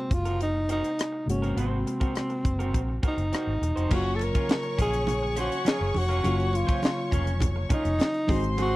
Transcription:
Already playing: reed electric piano C3 G#3 A#3 F#4, tenor saxophone C4
0.11 fingered electric bass F#1, tenor saxophone F4, kick, closed hi-hat
0.25 clean electric guitar C4 F#4 A#4, closed hi-hat
0.41 tenor saxophone D#4, closed hi-hat
0.55 muted clean electric guitar stroke
0.69 clean electric guitar C4 F#4 A#4, tenor saxophone D#4, closed hi-hat
0.84 muted clean electric guitar stroke, closed hi-hat
0.98 muted clean electric guitar stroke, cross-stick, closed hi-hat
1.12 muted clean electric guitar stroke
1.26 fingered electric bass G1, reed electric piano C3 G#3 A#3 F#4, tenor saxophone C#4, closed hi-hat
1.42 clean electric guitar C4 F#4 A#4, closed hi-hat
1.56 fingered electric bass G#1, clean electric guitar C4 F#4 C5, tenor saxophone C4, closed hi-hat
1.86 muted clean electric guitar stroke, closed hi-hat
2.00 clean electric guitar C4 F#4 A#4, kick, closed hi-hat
2.15 muted clean electric guitar stroke, cross-stick, closed hi-hat
2.30 muted clean electric guitar stroke, closed hi-hat
2.45 fingered electric bass F#1, kick, closed hi-hat
2.59 clean electric guitar C4 F#4 A#4, closed hi-hat
2.74 fingered electric bass A#1, kick, closed hi-hat
2.89 muted clean electric guitar stroke
3.03 clean electric guitar C4 F#4 A#4, kick, closed hi-hat
3.07 tenor saxophone D#4
3.17 fingered electric bass F#1, muted clean electric guitar stroke, closed hi-hat
3.32 clean electric guitar C4 F#4 A#4, cross-stick, closed hi-hat
3.47 fingered electric bass G#1
3.61 fingered electric bass E1, muted clean electric guitar stroke, closed hi-hat
3.76 fingered electric bass F1, clean electric guitar C4 F#4 C5, closed hi-hat
3.89 fingered electric bass F#1, reed electric piano C#3 F#3 A#3 F4, clean electric guitar C#4 F4 A#4, violin section C#5 C#6, kick, crash, muted conga
3.94 tenor saxophone F#4
4.05 muted clean electric guitar stroke
4.16 tenor saxophone A4, muted conga
4.20 tenor saxophone A#4, muted clean electric guitar stroke, closed hi-hat
4.35 clean electric guitar C#4 F4 A#4, muted fingered electric bass stroke, kick, closed hi-hat
4.49 muted clean electric guitar stroke, snare, closed hi-hat, high conga
4.63 muted clean electric guitar stroke, closed hi-hat
4.78 fingered electric bass A#1, clean electric guitar C#4 F4 A#4, tenor saxophone G#4, kick, closed hi-hat
4.93 muted clean electric guitar stroke, closed hi-hat
5.07 muted clean electric guitar stroke, closed hi-hat, muted conga, low conga
5.23 muted clean electric guitar stroke
5.36 clean electric guitar C#4 F4 C5, tenor saxophone F#4, closed hi-hat, muted conga
5.51 muted clean electric guitar stroke, closed hi-hat
5.65 clean electric guitar C#4 F4 A#4, tenor saxophone G#4, snare, closed hi-hat, high conga
5.81 fingered electric bass F#1
5.94 fingered electric bass F1, tenor saxophone F#4, muted clean electric guitar stroke, open hi-hat, high conga
6.09 clean electric guitar C#4 F4 A#4, closed hi-hat
6.23 fingered electric bass F#1, reed electric piano C#3 F#3 A#3 F4, clean electric guitar C#4 F4 A#4, closed hi-hat, muted conga
6.38 muted clean electric guitar stroke, closed hi-hat
6.53 tenor saxophone F4, muted clean electric guitar stroke, closed hi-hat, muted conga
6.67 clean electric guitar C#4 F4 C5, kick, closed hi-hat
6.82 muted clean electric guitar stroke, snare, closed hi-hat, high conga
6.97 muted clean electric guitar stroke
7.11 fingered electric bass F1, clean electric guitar C#4 F4 A#4, kick, closed hi-hat
7.26 muted clean electric guitar stroke, closed hi-hat
7.40 muted clean electric guitar stroke, kick, closed hi-hat, muted conga, low conga
7.56 muted clean electric guitar stroke
7.69 clean electric guitar C#4 F4 A#4, muted fingered electric bass stroke, kick, closed hi-hat, muted conga, low conga
7.74 tenor saxophone D#4
7.85 fingered electric bass F1, muted clean electric guitar stroke, closed hi-hat
7.99 muted clean electric guitar stroke, snare, closed hi-hat, high conga
8.14 closed hi-hat
8.27 fingered electric bass G#1, reed electric piano D#3 G#3 C4 F#4, clean electric guitar C4 F#4 G#4, violin section C5 C6, kick, open hi-hat, high conga
8.43 muted clean electric guitar stroke, closed hi-hat
8.57 clean electric guitar C4 F#4 G#4, tenor saxophone F#4, closed hi-hat, muted conga

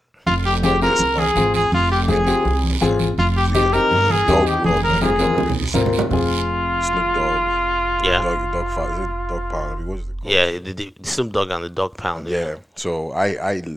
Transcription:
0.26 upright bass F1, trumpet F4, high conga, long guiro
0.45 trumpet G4
0.63 upright piano C4 F4 G#4, trumpet G4, high conga, short guiro
0.81 upright piano C4 F4 G#4, trumpet A#4, short guiro
0.99 upright bass C2, high conga, long guiro
1.17 trumpet G#4, high conga
1.35 upright bass G#1, upright piano C4 F4 G#4, high conga, short guiro
1.54 trumpet G#4, high conga, short guiro
1.72 upright bass F1, trumpet F4, long guiro
1.92 trumpet G4
2.08 upright piano C4 F4 G#4, trumpet G#4, high conga, short guiro
2.26 upright piano C4 F4 G4, short guiro
2.45 upright bass C2, high conga, long guiro
2.64 high conga
2.81 upright bass G#1, upright piano C4 F4 G#4, high conga, short guiro
2.99 high conga, short guiro
3.18 upright bass F1, trumpet F4, high conga, long guiro
3.37 trumpet G4
3.54 upright piano C4 D#4 G4, trumpet G4, high conga, short guiro
3.73 upright piano C4 D#4 G4, trumpet A#4, short guiro
3.91 upright bass G1, high conga, long guiro
4.09 trumpet G#4, high conga
4.28 upright bass D#2, upright piano C4 D#4 G4, high conga, short guiro
4.46 trumpet G4, short guiro
4.64 upright bass F1, trumpet G#4, high conga, long guiro
4.77 high conga
4.84 trumpet A#4
4.89 high conga
5.01 upright piano C4 F4 G#4, trumpet G#4, high conga, short guiro
5.19 upright piano C4 F4 A#4, short guiro
5.26 high conga
5.37 upright bass C2, low conga, long guiro
5.50 low conga
5.62 low conga
5.74 upright bass G#1, upright piano C4 F4 A#4, low conga, short guiro
5.86 low conga
5.93 short guiro
5.99 low conga
6.09 upright bass F1, upright piano C4 F4, trumpet F4, low conga, long guiro
6.13 upright piano G#4

